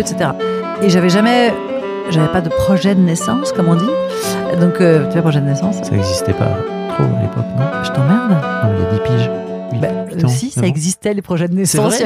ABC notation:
X:1
M:4/4
L:1/8
Q:"Swing" 1/4=172
K:A
V:1 name="Tenor saxophone"
z2 A E A E E =C | =G, =C G, G, E, z =c2 | z2 d =c A d c A | =G =c A4 z2 |
z2 =c A =G A G E | z3 C B, C B, C | B, A,6 z | A, z6 z |]
V:2 name="Steel-string acoustic guitar"
[A,,E,F,A,CF] [F,A,CF] [F,A,CF] [F,A,CF] [A,,E,F,A,CF] [F,A,CF] [F,A,CF] [F,A,CF] | [E,G,B,CG] [B,CG] [G,B,CG] [B,CG] [E,G,B,CG] [B,CG] [G,B,CG] [B,CG] | [D,F,B,FA] [B,FA] [F,B,FA] [B,FA] [D,F,B,FA] [B,FA] [F,B,FA] [B,FA] | [A,,E,F,A,CF] [F,A,CF] [F,A,CF] [F,A,CF] [A,,E,F,A,CF] [F,A,CF] [F,A,CF] [F,A,CF] |
[A,,E,F,A,CF] [F,A,CF] [F,A,CF] [F,A,CF] [A,,E,F,A,CF] [F,A,CF] [F,A,CF] [F,A,CF] | [A,,E,F,A,CF] [F,A,CF] [F,A,CF] [F,A,CF] [A,,E,F,A,CF] [F,A,CF] [F,A,CF] [F,A,CF] | [A,,E,F,A,CF] [F,A,CF] [F,A,CF] [F,A,CF] [A,,E,F,A,CF] [F,A,CF] [F,A,CF] [F,A,CF] | [A,,E,F,A,CF] z6 z |]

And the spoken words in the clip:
etc. Et j'avais jamais, j'avais pas de projet de naissance, comme on dit. Donc euh, tu vois, projet de naissance. Ça n'existait pas trop à l'époque, non? Je t'emmerde. Non, mais il y a 10 piges. Huit- Bah, huit euh, ans, si, ça existait les projets de naissance vrai il y